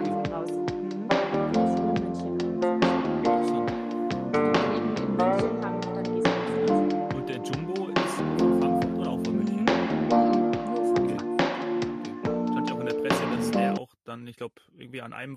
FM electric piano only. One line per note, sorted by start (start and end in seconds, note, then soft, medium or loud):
0.00 1.45 D#3 medium
0.00 1.45 G3 medium
0.00 1.46 D4 medium
0.00 1.46 F4 medium
1.52 3.16 D#3 medium
1.52 3.17 A3 medium
1.52 3.17 C4 medium
1.52 3.18 F4 medium
3.23 5.30 D3 medium
3.23 5.31 A#3 medium
3.23 5.31 D4 medium
3.23 5.32 F4 loud
5.37 6.59 F3 medium
5.37 6.59 A#3 medium
5.37 6.60 D4 medium
5.37 6.60 A4 medium
6.66 8.30 D#3 medium
6.66 8.31 G3 medium
6.66 8.31 D4 medium
6.66 8.32 F4 medium
8.37 10.02 D#3 medium
8.37 10.02 A3 medium
8.37 10.03 C4 medium
8.37 10.03 F4 medium
10.09 12.16 D#3 medium
10.09 12.17 A#3 medium
10.09 12.17 D4 medium
10.09 12.17 F4 loud
12.23 13.45 F3 medium
12.23 13.45 A#3 medium
12.23 13.46 D4 medium
12.23 13.46 A4 medium
13.53 13.78 D#3 medium
13.53 13.78 G3 medium
13.53 13.78 D4 medium
13.53 13.78 F4 medium